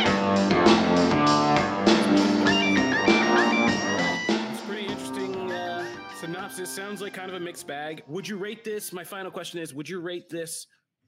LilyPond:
<<
  \new Staff \with { instrumentName = "Lead electric guitar" } { \time 4/4 \key c \major \tempo 4 = 100 r1 | bes''16 d'''16 bes''16 bes''16 d'''16 bes''16 bes''16 d'''16 bes''8 b''8 r4 | r4 bes''16 g''16 bes''16 g''16 bes''16 g''16 g''4.~ | g''8 r4 c'''4 g''8 g''4 | }
  \new Staff \with { instrumentName = "Overdriven electric guitar" } { \clef bass \time 4/4 \key c \major g,8. f,4 d8. g,4.~ | g,8 c16 g,16 bes,4 g,16 g,16 f,16 r4 r16 | c8. bes,4 g8. c4.~ | c8 f16 c16 ees4 bes,8. g16 f8 c8 | }
  \new Staff \with { instrumentName = "Picked electric bass" } { \clef bass \time 4/4 \key c \major g,,8. f,,4 d,8. g,,4.~ | g,,8 c,16 g,,16 bes,,4 g,,16 g,,16 f,,16 r4 r16 | c,8. bes,,4 g,8. c,4.~ | c,8 f,16 c,16 ees,4 bes,,8. g,16 f,8 c,8 | }
  \new DrumStaff \with { instrumentName = "Drums" } \drummode { \time 4/4 <hh bd>8 hh16 bd16 <hh sn>8 hh16 bd16 hh8 <hh bd>8 <hh sn>8 hh8 | <hh bd>8 <hh bd>8 <hh sn>8 hh8 <hh bd>8 hh8 <hh sn>8 hh8 | <hh bd>8 hh16 bd16 hh8 hh16 bd16 hh8 <hh bd>8 hh8 hh8 | <hh bd>8 <hh bd>8 hh8 hh8 <hh bd>8 hh8 sn8 sn16 sn16 | }
>>